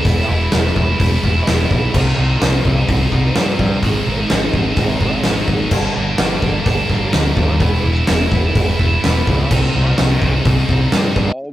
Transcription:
0.04 picked electric bass E1, distorted electric guitar E3 G3 B3 E4, kick, open hi-hat
0.28 picked electric bass E1, distorted electric guitar G3 B3 E4
0.52 picked electric bass E1, distorted electric guitar E3 G3 B3 E4, snare, open hi-hat
0.76 picked electric bass E1, distorted electric guitar G3 B3 E4, kick
1.00 picked electric bass E1, kick, open hi-hat
1.23 picked electric bass E1, distorted electric guitar G3 B3 E4, kick
1.47 picked electric bass E1, distorted electric guitar E3 G3 B3 E4, snare, open hi-hat
1.71 picked electric bass B1, kick
1.94 picked electric bass C2, distorted electric guitar C3 G3 C4 D#4, kick, crash
2.18 picked electric bass C2, distorted electric guitar G3 C4 D#4
2.42 picked electric bass C2, distorted electric guitar C3 G3 C4 D#4, snare, open hi-hat
2.65 picked electric bass C2, distorted electric guitar G3 C4 D#4, kick
2.89 picked electric bass C2, kick, open hi-hat
3.12 picked electric bass C2, distorted electric guitar G3 C4 D#4, kick
3.35 picked electric bass G2, distorted electric guitar C3 G3 C4 D#4, snare, open hi-hat
3.59 picked electric bass G2, kick
3.82 picked electric bass G#1, distorted electric guitar G#2 D#3 G#3 C4 D#4, kick, open hi-hat
4.06 picked electric bass G#1, distorted electric guitar G#3 C4 D#4
4.29 picked electric bass G#1, distorted electric guitar D#3 G#3 C4 D#4, snare, open hi-hat
4.53 picked electric bass G#1, distorted electric guitar G#3 C4 D#4, kick
4.76 picked electric bass G#1, kick, open hi-hat
5.01 picked electric bass G#1, distorted electric guitar G#3 C4 D#4, kick
5.24 picked electric bass G#1, distorted electric guitar G#2 D#3 G#3 C4 D#4, snare, open hi-hat
5.48 picked electric bass G#1, kick
5.71 picked electric bass G1, distorted electric guitar G2 D3 G3 A#3 D4, kick, crash
5.95 picked electric bass G1, distorted electric guitar G3 A#3 D4
6.18 picked electric bass G1, distorted electric guitar D3 G3 A#3 D4, snare, open hi-hat
6.42 picked electric bass G1, distorted electric guitar G3 A#3 D4, kick
6.66 picked electric bass G1, kick, open hi-hat
6.90 picked electric bass G1, distorted electric guitar G3 A#3 D4, kick
7.12 picked electric bass D2, distorted electric guitar G2 D3 G3 A#3 D4, snare, open hi-hat
7.37 picked electric bass D#2, kick
7.60 picked electric bass E1, distorted electric guitar E3 G3 B3 E4, kick, open hi-hat
7.84 picked electric bass E1, distorted electric guitar G3 B3 E4
8.07 picked electric bass E1, distorted electric guitar E3 G3 B3 E4, snare, open hi-hat
8.32 picked electric bass E1, distorted electric guitar G3 B3 E4, kick
8.55 picked electric bass E1, kick, open hi-hat
8.79 picked electric bass E1, distorted electric guitar G3 B3 E4, kick
9.03 picked electric bass E1, distorted electric guitar E3 G3 B3 E4, snare, open hi-hat
9.27 picked electric bass C#2, kick
9.51 picked electric bass C2, distorted electric guitar C3 G3 C4 D#4, kick, crash
9.74 picked electric bass C2, distorted electric guitar G3 C4 D#4
9.98 picked electric bass C2, distorted electric guitar C3 G3 C4 D#4, snare, open hi-hat
10.21 picked electric bass C2, distorted electric guitar G3 C4 D#4, kick
10.45 picked electric bass C2, kick, open hi-hat
10.69 picked electric bass C2, distorted electric guitar G3 C4 D#4, kick
10.92 picked electric bass G2, distorted electric guitar C3 G3 C4 D#4, snare, open hi-hat
11.16 picked electric bass G2, kick

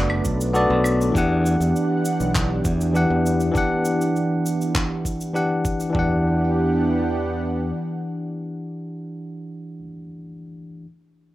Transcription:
Already playing: fingered electric bass F#1, analog synth pad A3 B3 D4, tine electric piano B3 F#4 A4 D5
0.10 claves
0.25 fingered electric bass B1, kick, cabasa
0.41 cabasa
0.53 tine electric piano B3 F#4 A4 D5, cabasa
0.70 fingered electric bass B1
0.84 cabasa, claves
1.01 cabasa
1.12 fingered electric bass E2, tine electric piano E3 D4 G4, analog synth pad E3 B3 D4 G4 F#5, kick
1.16 tine electric piano F#5, cabasa
1.46 cabasa
1.60 fingered electric bass E2, cabasa
1.76 cabasa
2.05 cabasa
2.20 fingered electric bass B1, cabasa
2.35 kick, clap, cabasa
2.65 fingered electric bass E2, kick, cabasa
2.81 cabasa
2.93 tine electric piano E3 D4 G4 F#5, cabasa
3.10 fingered electric bass E2
3.26 cabasa
3.40 cabasa
3.52 tine electric piano E3 D4 G4, kick, cabasa
3.56 analog synth pad E4, tine electric piano F#5
3.85 cabasa
4.01 cabasa
4.16 cabasa
4.46 cabasa
4.61 cabasa
4.75 kick, clap, cabasa
5.05 kick, cabasa
5.21 cabasa
5.33 tine electric piano E3 D4 G4 F#5, cabasa
5.65 kick, cabasa
5.80 cabasa
5.90 tine electric piano E3 D4
5.95 fingered electric bass E2, analog synth pad E3 B3 D4 G4 F#5, tine electric piano G4, kick, floor tom
5.99 tine electric piano F#5

